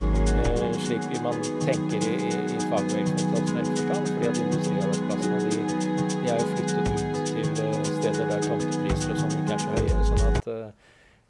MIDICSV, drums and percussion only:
0, 0, Header, 1, 3, 480
1, 0, Start_track
1, 0, Key_signature, 5, "minor"
1, 0, Tempo, 582524
1, 462, Time_signature, 4, 2, 24, 8
1, 8570, End_track
2, 0, Start_track
2, 0, Title_t, "Frame drum"
2, 371, Note_on_c, 9, 64, 77
2, 454, Note_off_c, 9, 64, 0
2, 5650, Note_on_c, 9, 64, 74
2, 5732, Note_off_c, 9, 64, 0
2, 7329, Note_on_c, 9, 64, 83
2, 7412, Note_off_c, 9, 64, 0
2, 8048, Note_on_c, 9, 64, 80
2, 8130, Note_off_c, 9, 64, 0
2, 8529, Note_on_c, 9, 64, 93
2, 8570, Note_off_c, 9, 64, 0
2, 8570, End_track
3, 0, Start_track
3, 0, Title_t, "Drums"
3, 123, Note_on_c, 9, 69, 22
3, 205, Note_off_c, 9, 69, 0
3, 220, Note_on_c, 9, 69, 78
3, 302, Note_off_c, 9, 69, 0
3, 365, Note_on_c, 9, 69, 34
3, 447, Note_off_c, 9, 69, 0
3, 463, Note_on_c, 9, 69, 38
3, 545, Note_off_c, 9, 69, 0
3, 602, Note_on_c, 9, 69, 21
3, 684, Note_off_c, 9, 69, 0
3, 700, Note_on_c, 9, 69, 61
3, 782, Note_off_c, 9, 69, 0
3, 838, Note_on_c, 9, 69, 28
3, 921, Note_off_c, 9, 69, 0
3, 942, Note_on_c, 9, 69, 37
3, 1025, Note_off_c, 9, 69, 0
3, 1086, Note_on_c, 9, 69, 19
3, 1168, Note_off_c, 9, 69, 0
3, 1184, Note_on_c, 9, 69, 63
3, 1266, Note_off_c, 9, 69, 0
3, 1323, Note_on_c, 9, 69, 29
3, 1406, Note_off_c, 9, 69, 0
3, 1424, Note_on_c, 9, 69, 38
3, 1507, Note_off_c, 9, 69, 0
3, 1566, Note_on_c, 9, 69, 19
3, 1649, Note_off_c, 9, 69, 0
3, 1660, Note_on_c, 9, 69, 72
3, 1742, Note_off_c, 9, 69, 0
3, 1803, Note_on_c, 9, 69, 26
3, 1885, Note_off_c, 9, 69, 0
3, 1902, Note_on_c, 9, 69, 39
3, 1984, Note_off_c, 9, 69, 0
3, 2042, Note_on_c, 9, 69, 20
3, 2125, Note_off_c, 9, 69, 0
3, 2141, Note_on_c, 9, 69, 63
3, 2223, Note_off_c, 9, 69, 0
3, 2284, Note_on_c, 9, 69, 28
3, 2366, Note_off_c, 9, 69, 0
3, 2382, Note_on_c, 9, 69, 41
3, 2464, Note_off_c, 9, 69, 0
3, 2522, Note_on_c, 9, 69, 21
3, 2605, Note_off_c, 9, 69, 0
3, 2620, Note_on_c, 9, 69, 67
3, 2703, Note_off_c, 9, 69, 0
3, 2763, Note_on_c, 9, 69, 28
3, 2845, Note_off_c, 9, 69, 0
3, 2858, Note_on_c, 9, 69, 38
3, 2941, Note_off_c, 9, 69, 0
3, 3004, Note_on_c, 9, 69, 20
3, 3086, Note_off_c, 9, 69, 0
3, 3099, Note_on_c, 9, 69, 66
3, 3182, Note_off_c, 9, 69, 0
3, 3245, Note_on_c, 9, 69, 28
3, 3327, Note_off_c, 9, 69, 0
3, 3343, Note_on_c, 9, 69, 38
3, 3426, Note_off_c, 9, 69, 0
3, 3484, Note_on_c, 9, 69, 20
3, 3566, Note_off_c, 9, 69, 0
3, 3581, Note_on_c, 9, 69, 67
3, 3664, Note_off_c, 9, 69, 0
3, 3724, Note_on_c, 9, 69, 30
3, 3806, Note_off_c, 9, 69, 0
3, 3819, Note_on_c, 9, 69, 43
3, 3902, Note_off_c, 9, 69, 0
3, 3962, Note_on_c, 9, 69, 21
3, 4045, Note_off_c, 9, 69, 0
3, 4066, Note_on_c, 9, 69, 74
3, 4148, Note_off_c, 9, 69, 0
3, 4205, Note_on_c, 9, 69, 32
3, 4287, Note_off_c, 9, 69, 0
3, 4303, Note_on_c, 9, 69, 43
3, 4385, Note_off_c, 9, 69, 0
3, 4445, Note_on_c, 9, 69, 21
3, 4528, Note_off_c, 9, 69, 0
3, 4542, Note_on_c, 9, 69, 70
3, 4624, Note_off_c, 9, 69, 0
3, 4685, Note_on_c, 9, 69, 31
3, 4767, Note_off_c, 9, 69, 0
3, 4784, Note_on_c, 9, 69, 40
3, 4867, Note_off_c, 9, 69, 0
3, 4925, Note_on_c, 9, 69, 21
3, 5007, Note_off_c, 9, 69, 0
3, 5023, Note_on_c, 9, 69, 70
3, 5106, Note_off_c, 9, 69, 0
3, 5167, Note_on_c, 9, 69, 31
3, 5250, Note_off_c, 9, 69, 0
3, 5265, Note_on_c, 9, 69, 41
3, 5348, Note_off_c, 9, 69, 0
3, 5407, Note_on_c, 9, 69, 22
3, 5489, Note_off_c, 9, 69, 0
3, 5505, Note_on_c, 9, 69, 74
3, 5587, Note_off_c, 9, 69, 0
3, 5648, Note_on_c, 9, 69, 31
3, 5730, Note_off_c, 9, 69, 0
3, 5745, Note_on_c, 9, 69, 43
3, 5828, Note_off_c, 9, 69, 0
3, 5885, Note_on_c, 9, 69, 22
3, 5968, Note_off_c, 9, 69, 0
3, 5983, Note_on_c, 9, 69, 74
3, 6065, Note_off_c, 9, 69, 0
3, 6128, Note_on_c, 9, 69, 31
3, 6210, Note_off_c, 9, 69, 0
3, 6226, Note_on_c, 9, 69, 42
3, 6308, Note_off_c, 9, 69, 0
3, 6368, Note_on_c, 9, 69, 22
3, 6451, Note_off_c, 9, 69, 0
3, 6466, Note_on_c, 9, 69, 72
3, 6548, Note_off_c, 9, 69, 0
3, 6606, Note_on_c, 9, 69, 32
3, 6689, Note_off_c, 9, 69, 0
3, 6704, Note_on_c, 9, 69, 39
3, 6786, Note_off_c, 9, 69, 0
3, 6844, Note_on_c, 9, 69, 21
3, 6926, Note_off_c, 9, 69, 0
3, 6941, Note_on_c, 9, 69, 68
3, 7023, Note_off_c, 9, 69, 0
3, 7087, Note_on_c, 9, 69, 29
3, 7169, Note_off_c, 9, 69, 0
3, 7185, Note_on_c, 9, 69, 38
3, 7267, Note_off_c, 9, 69, 0
3, 7328, Note_on_c, 9, 69, 20
3, 7410, Note_off_c, 9, 69, 0
3, 7424, Note_on_c, 9, 69, 77
3, 7506, Note_off_c, 9, 69, 0
3, 7566, Note_on_c, 9, 69, 31
3, 7648, Note_off_c, 9, 69, 0
3, 7665, Note_on_c, 9, 69, 42
3, 7747, Note_off_c, 9, 69, 0
3, 7806, Note_on_c, 9, 69, 22
3, 7889, Note_off_c, 9, 69, 0
3, 7902, Note_on_c, 9, 69, 79
3, 7984, Note_off_c, 9, 69, 0
3, 8048, Note_on_c, 9, 69, 30
3, 8130, Note_off_c, 9, 69, 0
3, 8138, Note_on_c, 9, 36, 127
3, 8144, Note_on_c, 9, 69, 45
3, 8221, Note_off_c, 9, 36, 0
3, 8227, Note_off_c, 9, 69, 0
3, 8285, Note_on_c, 9, 69, 23
3, 8368, Note_off_c, 9, 69, 0
3, 8377, Note_on_c, 9, 36, 109
3, 8385, Note_on_c, 9, 69, 81
3, 8460, Note_off_c, 9, 36, 0
3, 8468, Note_off_c, 9, 69, 0
3, 8527, Note_on_c, 9, 69, 33
3, 8570, Note_off_c, 9, 69, 0
3, 8570, End_track
0, 0, End_of_file